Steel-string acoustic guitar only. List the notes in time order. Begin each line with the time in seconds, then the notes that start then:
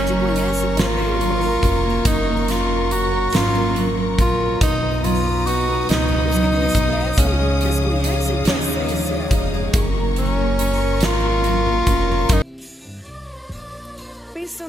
Already playing: F#2 F#3 A#3 C#4
0.14 A#3
0.35 C#4
0.56 A#3
0.77 C#4
0.98 A#3
1.20 F#3
1.41 A#3
1.61 C#4
1.83 A#3
2.05 F#2 C#4
2.27 A#3
2.47 F#3
2.68 A#3
2.89 C#4
3.11 A#3
3.33 F#2 C#4
3.55 A#3
3.75 F#3
3.97 A#3
4.19 C#4
4.40 A#3
4.61 B2 D#4
4.82 B3
5.04 F#3
5.25 B3
5.46 D#4
5.68 B3
5.90 B2 D#4
6.12 B3
6.32 F#3
6.54 B3
6.76 D#4
6.97 B3
7.17 C#3 D#4
7.39 G#3
7.62 F3
7.82 G#3
8.04 D#4
8.25 G#3
8.46 C#3 D#4
8.68 G#3
8.89 F3
9.10 G#3
9.32 D#4
9.54 G#3
9.74 F#2 C#4
9.97 A#3
10.18 F#3
10.38 A#3
10.60 C#4
10.80 A#3
11.02 C#4
11.23 A#3
11.45 F#3
11.66 A#3
11.87 C#4
12.09 A#3
12.30 F#2 C#4